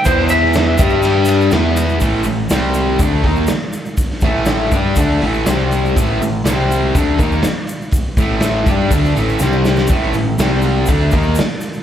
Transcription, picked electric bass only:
0.06 E2
0.79 G2
1.52 E2
2.01 A1
2.26 A1
2.50 C2
3.00 D2
3.24 D#2
4.22 A1
4.72 G2
4.97 D2
5.22 A1
5.47 C2
5.96 A1
6.21 A1
6.44 C2
6.95 D2
7.19 D#2
8.17 A1
8.67 G2
8.91 D2
9.15 A1
9.40 C2
9.90 A1
10.14 A1
10.39 C2
10.88 D2
11.13 D#2

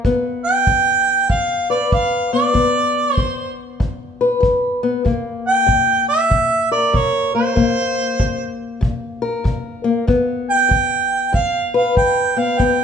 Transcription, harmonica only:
0.45 G5
1.30 F5
1.70 D5
1.93 F5
2.33 D5
3.15 C5
5.48 G5
6.09 E5
6.72 D5
6.95 C#5
7.35 C5
10.50 G5
11.35 F5
11.76 F5
11.97 G5
12.39 F5
12.59 G5

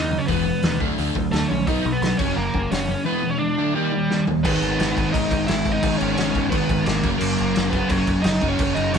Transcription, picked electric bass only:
Already playing: D#2
0.29 E1
0.64 D#2
0.81 D2
0.99 D2
1.16 D2
1.34 D2
1.51 A#1
1.67 B1
1.86 B1
2.02 B1
2.19 F#1
2.36 F#1
2.54 F#1
2.72 F#1
4.45 G#1
4.63 G#1
4.80 G#1
4.97 G#1
5.14 G#1
5.32 G#1
5.50 G#1
5.65 G#1
5.83 G#1
6.03 G#1
6.18 G#1
6.36 G#1
6.52 G#1
6.70 G#1
6.88 G#1
7.04 F#1
7.22 F#1
7.40 F#1
7.57 F#1
7.73 F#1
7.90 F#1
8.08 F#1
8.24 F#1
8.42 F#1
8.59 F#1
8.77 F#1
8.94 F#1

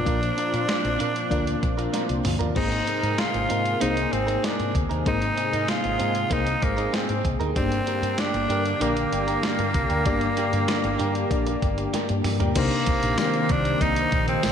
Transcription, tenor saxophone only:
Already playing: D4
2.56 D#4
3.19 F4
3.81 D#4
4.12 C4
4.45 D4
5.08 D#4
5.69 F4
6.33 D#4
6.63 A#3
6.94 C4
7.56 C4
8.20 D4
8.82 A#3
12.58 A#3
13.51 D4
13.82 D#4
14.28 C4

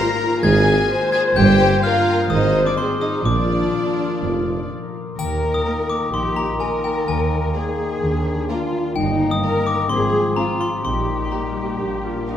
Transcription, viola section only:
Already playing: F4
0.44 G#4
0.90 C5
1.84 A#4
2.30 C5
2.78 G#4
3.26 F4
5.66 A#3
6.61 A#3
7.56 A#3
8.50 A#3
9.43 A#3
10.37 C4
11.32 A#3
11.68 G4
12.03 F4
12.28 D#4

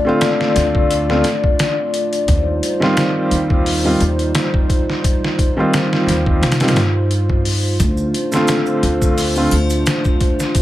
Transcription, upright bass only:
0.56 D2
2.28 D#2
3.31 D#2
4.01 D#2
6.07 D#2
6.41 C3
6.75 G2
7.80 D2
8.83 D2
9.52 D2

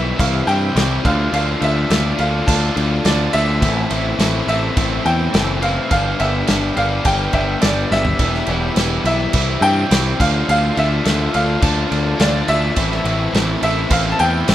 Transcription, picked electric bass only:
Already playing: B1
0.20 C2
0.47 G2
0.76 C2
1.05 D2
1.32 D2
1.62 D2
1.90 D2
2.19 D2
2.48 D2
2.77 D2
3.05 D2
3.34 D2
3.62 A1
3.91 A1
4.19 A1
4.47 A1
4.77 A1
5.06 E2
5.34 F#1
5.91 G1
6.20 G1
6.49 G1
6.77 G1
7.05 G1
7.33 G1
7.63 G1
7.91 G1
8.19 E1
8.48 E1
8.76 E1
9.04 B1
9.34 C2
9.61 G2
9.91 C2
10.20 D2
10.49 D2
10.77 D2
11.06 D2
11.35 D2
11.62 D2
11.92 D2
12.20 D2
12.48 D2
12.77 A1
13.05 A1
13.33 A1
13.62 A1
13.90 A1
14.20 E2
14.48 A1

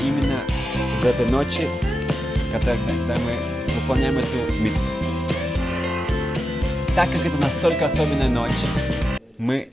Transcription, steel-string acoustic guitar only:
Already playing: A2 E3 A3 C4 E4 C5
0.22 A3 C4 E4 C5
0.49 C3 E3 G3 C4 E4 C5
0.75 G3 C4 E4 C5
1.01 C3 E3 G3 C4 E4 C5
1.28 F3 A3 C4 F4 C5
1.81 C4 F4 C5
2.08 F3 A3 C4 F4 C5
2.35 C4 F4 C5
2.61 C3 E3 G3 C4 E4 C5
2.88 G3 C4 E4 C5
3.14 C3 E3 G3 C4 E4 C5
3.68 A#3 D#4 G4 A#4
3.94 D#4 G4 A#4
4.21 D#3 A#3 D#4 G4 A#4
4.47 D#4 G4 A#4
4.74 C3 E3 G3 C4 E4 C5
5.01 G3 C4 E4 C5
5.28 C3 E3 G3 C4 E4 C5
5.55 F3 A3 C4 F4 C5
6.08 C4 F4 C5
6.34 F3 A3 C4 F4 C5
6.62 C4 F4 C5
6.87 C3 E3 G3 C4 E4 C5
7.13 G3 C4 E4 C5
7.40 C3 E3 G3 C4 E4 C5
7.95 G3 D#4 G4 A#4
8.22 D#4 G4 A#4
8.48 D#3 G3 D#4 G4 A#4
8.74 D#4 G4 A#4
9.01 C3 E3 G3 C4 E4 C5

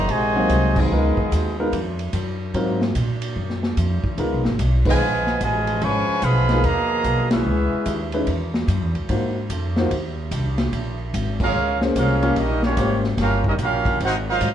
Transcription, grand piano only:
0.35 F#3 A#3 C4 D#4 F5
0.92 G#3 B3 D#4 F4 A#4
1.60 G#3 B3 D#4 F4 A#4
2.54 F#3 C4 D#4 F4 A#4
4.18 G#3 B3 D#4 F4 A#4
4.86 G#3 B3 D#4 F4 B4
6.50 G#3 B3 D#4 F4 A#4
8.13 G#3 C#4 D#4 E4 B4
9.09 A#3 D#4 F4 F#4 C5
9.78 A#3 D#4 F4 F#4 C5
11.81 A#3 C#4 F4 G#4 C5
12.22 A#3 C#4 F4 G4 C#5
12.78 A#3 C#4 F4 G4 C5

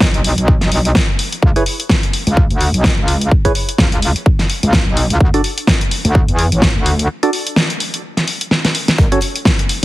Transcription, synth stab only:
1.56 E4 G#4 B4 C#5
3.45 E4 G#4 B4 C#5
5.34 D4 F#4 A4 D5
7.23 D4 F#4 A4 D5
9.12 C#4 F#4 A4 C#5

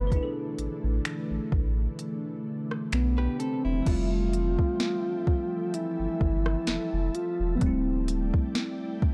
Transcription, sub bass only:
Already playing: G1
0.58 A1
0.84 A1
1.30 A1
1.52 A1
2.93 B1
3.65 E1
3.87 F1
5.99 G1
6.21 G1
6.68 F1
6.93 F1
7.40 E1
7.62 D1

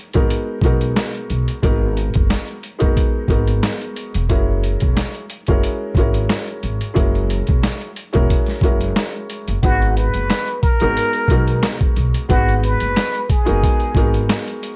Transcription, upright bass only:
0.15 G#1
0.62 B1
1.30 B1
1.63 G#1
2.16 F#1
2.82 F#1
3.28 G#1
4.15 E1
4.30 F#1
4.82 E1
5.49 F#1
5.95 G#1
6.63 G#1
6.96 F#1
7.49 E1
8.15 E1
8.62 F#1
9.48 F#1
9.63 G#1
10.15 F#1
10.82 G#1
11.28 B1
11.97 B1
12.30 G#1
12.82 F#1
13.48 F#1
13.95 G#1

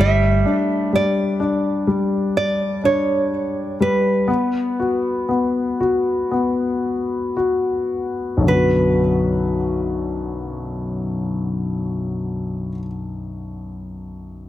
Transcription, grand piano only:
0.00 G3
0.46 D4
0.93 G3
1.40 D4
1.87 G3
2.84 D4
3.80 G3
4.28 B3
4.80 F#4
5.29 B3
5.80 F#4
6.31 B3
7.37 F#4
8.37 B1 F#2
8.44 D3 F#3
8.50 B3 F#4

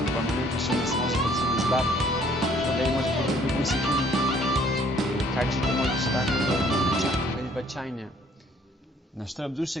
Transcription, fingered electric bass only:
0.08 D2
0.30 E1
0.50 E1
0.71 E1
0.93 E1
1.15 E1
1.36 E1
1.57 E1
1.79 E1
2.01 E1
2.22 E1
2.42 E1
2.64 E1
2.85 E1
3.06 E1
3.27 D2
3.71 C2
3.91 C2
4.13 C2
4.34 C2
4.55 C2
4.77 C2
4.98 C2
5.20 C2
5.42 C2
5.63 C2
5.84 C2
6.05 C2
6.28 C2
6.48 C2
6.70 F#2
7.14 E1

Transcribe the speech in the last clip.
в любой момент Хашем нас может отсюда избавить? Избавление может прийти в любую секунду. И как же ты можешь так э, отча- приходить в отчаяние? На что Абдуша